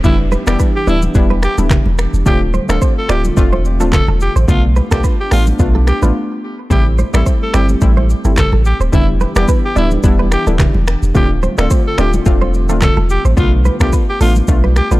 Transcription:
Already playing: downlifter
0.04 E1 E3 G3 B3 D4 E4 G4, kick, low conga, shaker
0.32 B4, high conga, shaker
0.47 E1 G3 B3 D4 E4 G4 D5, finger snap, cross-stick, shaker
0.59 B4, kick, shaker
0.76 G4
0.87 D1 G3 B3 D4 E4 D5, shaker
1.02 high conga, shaker
1.15 E1 G3 B3 D4 E4, kick, shaker
1.30 B4, high conga
1.43 G4, finger snap, cross-stick, shaker
1.58 D1 G3 B3 D4 E4 A4, high conga, shaker
1.70 G4, finger snap, kick, cross-stick, clap, low conga, shaker
1.85 E1, high conga
1.98 finger snap, cross-stick, shaker
2.14 E1, shaker
2.26 D1 D3 A3 C4 D4 F4 G4, kick, low conga, shaker
2.54 C5, high conga, shaker
2.69 D1 A3 C4 D4 F4 A4 D5, finger snap, cross-stick, shaker
2.82 C5, kick, shaker
2.98 A4
3.09 D1 A3 C4 D4 F4 G4 D5, finger snap, cross-stick, shaker
3.24 high conga, shaker
3.37 E1 A3 C4 D4 F4, kick, shaker
3.53 C5, high conga
3.65 shaker
3.80 D1 A3 C4 D4 F4 A4, high conga, shaker
3.93 A4, finger snap, kick, cross-stick, clap, low conga, shaker
4.08 E1 A4, high conga
4.21 G4, shaker
4.36 A1 C5, shaker
4.48 B1 A3 B3 D4 F4, kick, low conga, shaker
4.76 B4, high conga, shaker
4.91 B1 A3 B3 D4 F4 G4 A4, finger snap, kick, cross-stick, shaker
5.04 B4, kick, shaker
5.21 G4
5.31 A1 A3 B3 D4 F4 G4, finger snap, cross-stick, open hi-hat, shaker
5.47 high conga, shaker
5.59 B1 A3 B3 D4 F4, kick, shaker
5.75 A4, high conga
5.87 G4, finger snap, cross-stick, shaker
6.02 A1 A3 B3 D4 F4 B4, high conga, shaker
6.70 A1 G3 A3 C4 E4 G4, kick, low conga, shaker
6.98 C5, high conga, shaker
7.13 A1 G3 A3 C4 E4 A4 D5, finger snap, cross-stick, shaker
7.26 C5, kick, shaker
7.43 A4
7.54 G1 G3 A3 C4 E4 G4 D5, finger snap, cross-stick, shaker
7.69 high conga, shaker
7.81 A1 G3 A3 C4 E4, kick, shaker
7.97 C5, high conga
8.10 shaker
8.25 G1 G3 A3 C4 E4 A4, high conga, shaker
8.37 A4, finger snap, kick, cross-stick, clap, low conga, shaker
8.52 A1 A4, high conga
8.65 G4, shaker
8.80 D1 C5, shaker
8.92 E1 E3 G3 B3 D4 E4, kick, low conga, shaker
9.21 B4, high conga, shaker
9.35 E1 G3 B3 D4 E4 G4 D5, finger snap, cross-stick, shaker
9.48 B4, kick, shaker
9.66 G4
9.76 D1 G3 B3 D4 E4 D5, shaker
9.91 high conga, shaker
10.03 E1 G3 B3 D4 E4, kick, shaker
10.19 B4, high conga
10.32 G4, finger snap, cross-stick, shaker
10.47 D1 G3 B3 D4 E4 A4, high conga, shaker
10.59 G4, finger snap, kick, cross-stick, clap, low conga, shaker
10.74 E1, high conga
10.87 finger snap, cross-stick, shaker
11.03 E1, shaker
11.15 D1 D3 A3 C4 D4 F4 G4, kick, low conga, shaker
11.43 C5, high conga, shaker
11.58 D1 A3 C4 D4 F4 A4 D5, finger snap, cross-stick, shaker
11.70 C5, kick, shaker
11.88 A4
11.98 D1 A3 C4 D4 F4 G4 D5, finger snap, cross-stick, shaker
12.13 high conga, shaker
12.26 E1 A3 C4 D4 F4, kick, shaker
12.42 C5, high conga
12.54 shaker
12.69 D1 A3 C4 D4 F4 A4, high conga, shaker
12.82 A4, finger snap, kick, cross-stick, clap, low conga, shaker
12.97 E1 A4, high conga
13.09 G4, shaker
13.25 A1 C5, shaker
13.37 B1 A3 B3 D4 F4, kick, low conga, shaker
13.65 B4, high conga, shaker
13.80 B1 A3 B3 D4 F4 G4 A4, finger snap, kick, cross-stick, shaker
13.93 B4, kick, shaker
14.10 G4
14.21 A1 A3 B3 D4 F4 A4, open hi-hat, shaker
14.35 high conga, shaker
14.48 B1 A3 B3 D4 F4, kick, shaker
14.64 B4, high conga
14.76 G4, finger snap, cross-stick, shaker
14.91 A1 A3 B3 D4 F4 B4, high conga, shaker

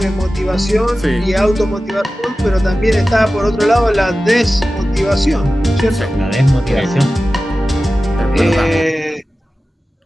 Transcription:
Already playing: G1 F3 D4 F4 G4 A#4 F5 A5
0.00 G3, djembe slap, shaker
0.19 F4, djembe tone, djembe bass, shaker
0.35 D3, shaker
0.53 G3, djembe slap
0.68 G3, djembe tone, shaker
0.87 D4, shaker
1.02 F3, shaker
1.21 G3
1.36 A3, djembe tone, shaker
1.55 D4, shaker
1.90 cross-stick
2.05 cross-stick
2.24 cross-stick
2.38 G1 F3 G3 D4 G4 A#4 F5, kick, impact, shaker
2.58 G3, shaker
2.73 C4
2.91 G2 A#3 D4 G4 A#4 F5, open hi-hat, djembe slap, djembe tone, shaker
3.07 A#3, kick, cross-stick, djembe tone, shaker
3.26 D4, open hi-hat, djembe slap, shaker
3.41 G1 A#3
3.60 D4, open hi-hat, shaker
3.75 C4, kick, shaker
3.94 G1 D4, open hi-hat, djembe slap, shaker
4.09 F3
4.28 A#3, open hi-hat, shaker
4.43 G1 G3, kick, shaker
4.62 D4, cross-stick, open hi-hat, djembe slap, djembe bass, shaker
4.77 G1 A#3
4.96 D3, open hi-hat, djembe tone, shaker
5.10 G1 G3 D4 G4 A#4 F5, kick, shaker
5.30 G3, shaker
5.45 C4, djembe tone
5.63 G2 A#3 D4 G4 A#4 F5, open hi-hat, djembe slap, djembe tone, djembe bass, shaker
5.79 A#3, kick, cross-stick, djembe slap, djembe tone, shaker
5.98 D4, open hi-hat, djembe slap, shaker
6.14 G1 A#3, djembe tone
6.32 D4, open hi-hat, shaker
6.48 C4, kick, shaker
6.67 G1 D4, open hi-hat, shaker
6.82 F3
7.00 A#3, open hi-hat, shaker
7.15 G1 G3, kick, shaker
7.34 D4, cross-stick, open hi-hat, shaker
7.50 G1 A#3
7.69 D3, open hi-hat, djembe bass, shaker
7.84 G1 G3 D4 G4 A#4 F5, kick, shaker
8.03 G3, shaker
8.18 C4
8.36 G2 A#3 D4 G4 A#4, open hi-hat, djembe slap, djembe tone, shaker
8.40 F5
8.52 A#3, kick, cross-stick, djembe tone, shaker
8.71 D4, open hi-hat, djembe slap, shaker

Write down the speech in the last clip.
de motivación Sí. y automotivación, pero también está por otro lado la desmotivación, ¿no es cierto? Sí. La desmotivación. Es verdad. Eh,